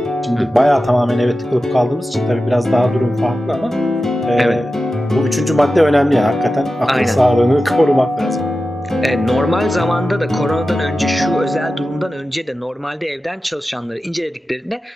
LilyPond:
\new Staff \with { instrumentName = "Nylon-string guitar" } { \time 4/4 \key d \major \tempo 4 = 86 << { <cis' fis' a'>8 r16 <cis' fis' a'>8. <cis' fis' a'>8. <cis' fis' a'>8. <cis' fis' a'>8. <g c' e'>16~ | <g c' e'>8 <g c' e'>8. <g c' e'>8 <a c' fis'>4 <a c' fis'>8 <a c' fis'>8. | <fis b d'>8. <fis b d'>8. <fis b d'>8. <fis b d'>8. <fis b d'>8 r16 <e a c'>16~ | <e a c'>8. <e a c'>8 <e a c'>8 <fis a ees'>4 <fis a dis'>8 <fis a dis'>8 <fis a cis'>16~ |
<fis a cis'>8. r2. r16 | } \\ { d4 a,4 d4 a,4 | a,4 e4 d4 a,4 | g,4 d4 g,4 d4 | fis,4 fis,4 b,4 fis,4 |
<d fis a cis'>8 r2. r8 | } >> }